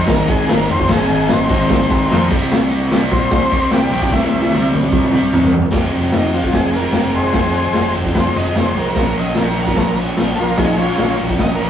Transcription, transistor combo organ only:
0.08 A#4
0.30 G#4
0.49 A#4
0.71 C5
0.92 G#4
1.33 C5
3.12 C5
3.34 C5
3.73 G4
4.13 E4
6.14 D#4
6.34 F4
6.54 G#4
6.75 A#4
7.15 G#4 C5
8.14 B4
8.19 C5
8.36 D#5
8.60 C5
8.79 A#4
8.99 A#4
9.19 D#5
9.39 A#4
9.59 A#4
9.76 A4 A#4
10.35 A4
10.39 F4 A#4
10.57 D#4 G#4
10.78 C#4 F4
11.40 D#5
11.55 A#4

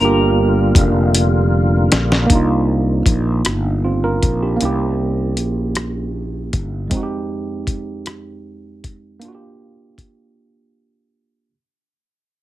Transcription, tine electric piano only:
Already playing: A#3
0.00 D4 F4
0.05 G4
2.27 A#3 D4
2.32 D#4 F4
3.84 C4 F4
4.04 F4 A#4
4.43 D4 G4
4.56 A#3 C#4
4.62 E4 G4
6.88 F2 G#3
6.92 C4 D#4
6.97 F#4
7.03 G4
9.20 A#3 D4
9.25 F4 F#4
9.35 G4

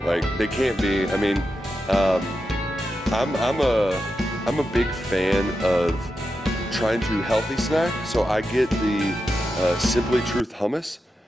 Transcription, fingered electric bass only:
Already playing: G1
0.23 E1
0.51 E1
0.79 E1
1.07 E1
1.36 E1
1.65 E1
1.93 G1
2.22 A1
2.50 A1
2.79 A1
3.06 A1
3.35 A1
3.63 A1
3.93 A1
4.20 A1
4.48 A1
4.76 E1
5.05 E1
5.33 E1
5.61 E1
5.89 E1
6.17 E1
6.46 E1
6.73 B1
7.02 A1
7.31 A1
7.59 A1
7.87 A1
8.15 A1
8.43 A1
8.72 A1
8.99 A1
9.28 A1
9.55 A1
9.84 C#2
10.12 A1

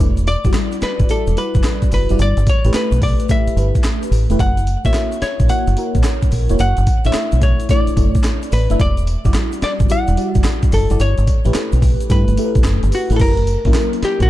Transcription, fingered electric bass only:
0.00 E1
0.45 F#1
0.82 muted fingered electric bass stroke
1.00 G1
1.27 E1
1.55 F#1
1.92 F#1
2.10 F#1
2.19 G1
2.37 G1
2.65 A1
2.74 muted fingered electric bass stroke
2.92 B1
3.47 muted fingered electric bass stroke
3.57 G1
4.11 A1
4.29 E1
4.40 F#1
4.85 A1
5.22 muted fingered electric bass stroke
5.40 A#1
5.49 muted fingered electric bass stroke
5.67 F#1
5.95 A#1
6.32 A#1
6.50 E1
6.60 F#1
6.78 F#1
7.05 A1
7.33 B1
7.88 muted fingered electric bass stroke
7.97 F#1
8.52 A1
8.71 F#1
8.80 E1
9.25 F#1
9.62 muted fingered electric bass stroke
9.80 G1
10.08 E1
10.35 F#1
10.73 F#1
10.90 F#1
11.00 G1
11.18 G1
11.46 A1
11.55 muted fingered electric bass stroke
11.73 B1
12.10 G2
12.28 G1
12.56 A1
12.65 F#1
12.83 G1
13.10 A1
13.20 F#1
13.65 A1
14.03 muted fingered electric bass stroke
14.20 A#1

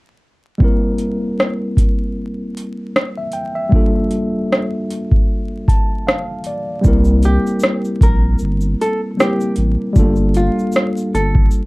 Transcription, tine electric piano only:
0.58 G3 A#3 C4
0.62 E4 A#4
3.18 E5
3.33 G5
3.55 E5
3.69 G3 A#3 D4
3.74 F4 A4
5.69 A5
6.07 F5
6.47 D5
6.81 G3 A#3 C4
6.86 E4 A#4
9.17 G3 A#3 C4 E4 A#4
9.93 G3 A3 D4
9.97 A#3 F4 A4

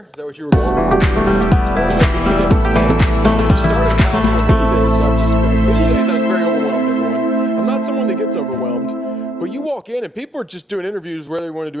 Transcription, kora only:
0.52 A3
0.77 E3
0.91 G4
1.16 A3
1.27 G3
1.41 G4
1.52 B3
1.76 E4
2.01 E3
2.26 G3
2.65 G4
2.76 E3
3.25 A3
3.39 A3
3.50 G3
3.64 E4
4.13 A3
4.49 A3

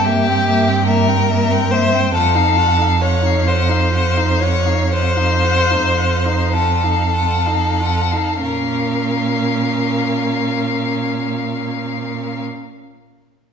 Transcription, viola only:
0.07 A#3
0.28 C4
0.48 A#3
0.68 C4
0.88 A#3
1.08 C4
1.29 A#3
1.49 C4
1.70 A#3
1.92 C4
2.14 F4
2.35 D#4
2.57 F4
2.78 D#4
3.00 F4
3.23 D#4
3.45 F4
3.69 D#4
3.93 F4
4.17 D#4
4.42 F4
4.66 D#4
4.91 F4
5.16 D#4
5.44 F4
5.71 D#4
5.97 F4
6.25 D#4
6.54 F4
6.84 D#4
7.15 F4
7.47 D#4
7.81 F4
8.13 D#4
8.42 C#4

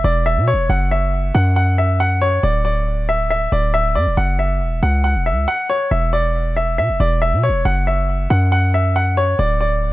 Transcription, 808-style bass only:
0.04 E1
0.37 B2
0.53 E1
0.69 F#1
1.35 F#2
2.43 D1
3.52 D1
3.96 F#2
4.07 D1
4.17 F#1
4.61 E1
4.83 C#2
5.15 E1
5.32 C#2
5.91 E1
6.78 B2
6.89 E1
7.00 E1
7.33 B2
7.49 E1
7.65 F#1
8.30 F#2
9.39 D1

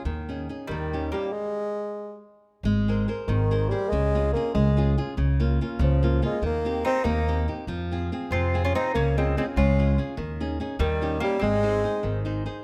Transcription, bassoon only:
0.68 D#3
1.13 G3
1.32 G#3
3.27 D#3
3.69 G3
3.86 G#3 A#3
4.33 A#3
4.54 G#3
5.83 F3
6.26 G#3
6.46 A#3
6.86 C4
7.04 A#3
8.32 C4
8.64 C#4
8.75 C4
8.94 A#3
9.18 G#3
9.37 G#3
9.58 C#4
10.81 D#3
11.24 G3
11.43 G#3

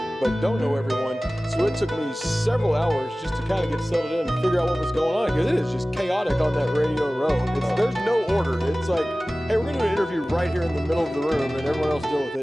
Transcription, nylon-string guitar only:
Already playing: B3 E4 G4
0.25 A3
0.59 C4 A4 B4
0.92 A4 B4 C5
1.23 E3
1.58 C4 A4 B4
1.91 A4 B4 E5
2.24 E3
2.58 A4 B4 C5
2.91 A4 B4 C5
3.24 E3
3.58 A4 B4 C5
3.92 A4 B4 C5
4.25 B3
4.60 F#4 B4 D#5
4.94 F#4 B4 D#5
5.27 F#3
5.62 F#4 D#5
5.95 F#4 D#5
6.28 F#3
6.63 F#4 B4 D#5
6.96 F#4 B4 D#5
7.28 F#3
7.61 F#4 B4 D#5
7.95 F#4 B4 D#5
8.28 E3
8.61 E4 F#4 G4
8.93 E4 F#4 G4
9.28 B2
9.62 E4 F#4 G4
9.96 E4 F#4 G4
10.28 B2
10.64 E4 F#4 G4
10.98 E4 F#4 G4
11.32 B2
11.67 E4 F#4 G4
12.03 E4 F#4 G4

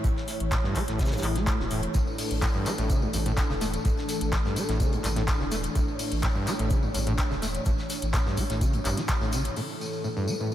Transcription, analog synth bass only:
0.04 A1
0.40 A1
0.88 A1
1.23 A1
1.59 E1
1.95 A1
2.31 A1
2.79 A1
3.14 A1
3.50 E1
3.85 A1
4.21 A1
4.69 A1
5.04 A1
5.40 E1
5.75 A1
6.12 A1
6.59 A1
6.95 A1
7.31 E1
7.66 A1
8.02 A1
8.50 A1
8.85 A1
9.21 A1

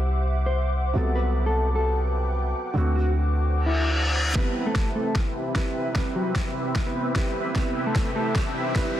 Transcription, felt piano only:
Already playing: C3 A3 E4 F#4
0.94 C3 F#3 B3
0.98 A4
2.73 D3 A3 C4
2.77 F#4
4.33 C3 G3 E4
4.37 B4
5.54 C3 G3 E4 B4
5.93 C3 G3 E4 B4
7.14 C3 G3 E4 B4
7.54 C3 G3 E4 B4
8.74 C3 G3 E4 B4

